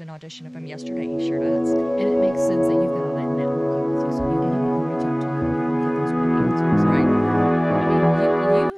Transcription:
0.20 5.42 C#3 medium
0.24 8.70 B3 medium
0.42 6.74 E4 medium
0.42 8.70 G#4 medium
0.42 5.42 C#5 medium
5.41 5.52 E2 medium
5.41 8.70 E3 medium
5.94 8.70 F#4 medium
6.39 6.50 B1 medium
6.39 8.70 D5 medium
6.72 7.45 G#2 medium
7.70 7.81 G#2 loud
7.86 7.97 E2 medium
8.02 8.13 E2 loud

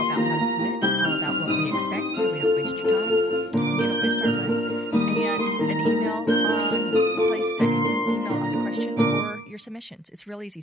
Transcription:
0.00 0.15 F3 medium
0.00 0.15 A#3 medium
0.00 0.15 F4 medium
0.00 0.15 G4 medium
0.00 0.15 C6 medium
0.15 0.40 D#3 medium
0.15 0.38 F3 medium
0.15 0.39 A#3 medium
0.15 0.39 F4 medium
0.15 0.40 G4 medium
0.15 0.66 A#5 loud
0.39 0.61 F3 medium
0.39 0.60 A#3 medium
0.39 0.59 F4 medium
0.39 0.58 G4 medium
0.59 0.82 A#3 soft
0.59 0.82 F4 medium
0.59 0.81 G4 medium
0.82 1.06 C3 medium
0.82 1.06 G3 medium
0.82 1.06 C4 medium
0.82 1.05 D#4 medium
0.82 1.05 G4 medium
0.82 1.04 G6 loud
1.06 1.26 C4 soft
1.06 1.26 D#4 medium
1.06 1.27 G4 medium
1.06 1.49 F6 loud
1.27 1.47 G3 medium
1.27 1.47 C4 medium
1.27 1.47 D#4 medium
1.27 1.46 G4 medium
1.47 1.73 C3 medium
1.47 1.71 G3 medium
1.47 1.71 C4 medium
1.47 1.72 D#4 medium
1.47 1.73 G4 medium
1.47 1.74 D#6 loud
1.72 1.95 G3 medium
1.72 1.95 C4 medium
1.72 1.95 D#4 medium
1.72 1.94 G4 medium
1.72 1.94 C6 medium
1.95 2.16 C4 soft
1.95 2.18 D#4 medium
1.95 2.17 G4 medium
1.95 2.19 D#6 loud
2.17 2.42 F3 medium
2.17 2.42 C4 medium
2.17 2.42 F4 medium
2.17 2.42 A4 medium
2.17 2.86 F6 loud
2.43 2.63 C4 soft
2.43 2.64 F4 medium
2.43 2.64 A4 medium
2.64 2.84 F3 soft
2.64 2.84 C4 medium
2.64 2.84 F4 medium
2.64 2.83 A4 medium
2.84 3.07 F3 soft
2.84 3.08 C4 medium
2.84 3.09 F4 medium
2.84 3.08 A4 medium
2.84 3.36 F6 loud
3.08 3.32 F3 medium
3.08 3.31 C4 medium
3.08 3.31 F4 medium
3.08 3.29 A4 medium
3.30 3.53 C4 soft
3.30 3.53 F4 soft
3.30 3.54 A4 soft
3.53 3.79 A#2 medium
3.53 3.79 D3 medium
3.53 3.79 F3 medium
3.53 3.78 A#3 medium
3.53 3.78 D4 medium
3.53 3.77 A#4 medium
3.58 3.80 D6 medium
3.78 4.00 F3 soft
3.78 4.01 A#3 medium
3.78 4.01 D4 medium
3.78 4.02 A#4 medium
3.78 4.25 G6 loud
4.02 4.23 F3 medium
4.02 4.23 A#3 medium
4.02 4.23 D4 medium
4.02 4.22 A#4 medium
4.23 4.49 A#2 medium
4.23 4.49 D3 medium
4.23 4.46 F3 medium
4.23 4.46 A#3 medium
4.23 4.47 D4 medium
4.23 4.48 A#4 medium
4.28 4.50 F6 loud
4.47 4.70 F3 medium
4.47 4.69 A#3 medium
4.47 4.69 D4 medium
4.47 4.68 A#4 medium
4.47 4.91 F6 medium
4.69 4.92 F3 soft
4.69 4.91 A#3 soft
4.69 4.92 D4 soft
4.69 4.92 A#4 medium
4.92 5.16 D#3 medium
4.92 5.17 G3 medium
4.92 5.17 A#3 medium
4.92 5.15 D#4 medium
4.92 5.14 A#4 medium
4.96 5.18 D#6 medium
5.16 5.37 A#3 soft
5.16 5.38 D#4 medium
5.16 5.38 A#4 medium
5.21 5.39 D#6 medium
5.38 5.58 G3 medium
5.38 5.58 A#3 medium
5.38 5.59 D#4 medium
5.38 5.58 A#4 medium
5.42 5.62 C6 medium
5.59 5.84 D#3 medium
5.59 5.83 G3 medium
5.59 5.83 A#3 medium
5.59 5.84 D#4 medium
5.59 5.83 A#4 medium
5.59 6.09 A#5 medium
5.84 6.06 G3 medium
5.84 6.04 A#3 medium
5.84 6.04 D#4 medium
5.84 6.03 A#4 medium
6.04 6.26 A#3 soft
6.04 6.27 D#4 soft
6.04 6.26 A#4 medium
6.27 6.51 F3 medium
6.27 6.49 A#3 medium
6.27 6.48 D4 medium
6.27 6.48 A#4 medium
6.27 6.50 G6 loud
6.49 6.69 A#3 medium
6.49 6.69 D4 medium
6.49 6.71 A#4 medium
6.54 6.95 F6 loud
6.70 6.93 F3 medium
6.70 6.93 A#3 medium
6.70 6.93 D4 medium
6.70 6.92 A#4 medium
6.93 7.16 F3 medium
6.93 7.15 C4 medium
6.93 7.16 F4 medium
6.93 7.17 A4 medium
6.97 7.19 D#6 medium
7.17 7.39 F3 medium
7.17 7.38 C4 medium
7.17 7.37 F4 medium
7.17 7.36 A4 medium
7.17 7.62 D6 medium
7.38 7.59 C4 soft
7.38 7.60 F4 soft
7.38 7.60 A4 soft
7.59 7.84 A#2 medium
7.59 7.84 D3 medium
7.59 7.84 F3 medium
7.59 7.84 A#3 medium
7.59 7.84 D4 medium
7.59 7.83 A#4 medium
7.63 8.19 C6 medium
7.84 8.04 F3 soft
7.84 8.05 A#3 medium
7.84 8.06 D4 soft
7.84 8.06 A#4 medium
8.05 8.28 F3 soft
8.05 8.28 A#3 medium
8.05 8.28 D4 medium
8.05 8.28 A#4 medium
8.24 8.30 C6 soft
8.29 8.54 A#2 soft
8.29 8.54 D3 medium
8.29 8.52 F3 medium
8.29 8.53 A#3 medium
8.29 8.52 D4 medium
8.29 8.53 A#4 medium
8.29 8.82 A#5 medium
8.53 8.75 F3 medium
8.53 8.76 A#3 soft
8.53 8.76 D4 medium
8.53 8.76 A#4 medium
8.77 8.97 F3 soft
8.77 8.97 A#3 soft
8.77 8.97 D4 soft
8.77 8.98 A#4 soft
8.96 9.17 A#2 medium
8.96 9.17 D3 medium
8.96 9.17 F3 medium
8.96 9.18 A#3 medium
8.96 9.18 D4 medium
8.96 9.18 A#4 medium
8.96 9.21 D6 medium

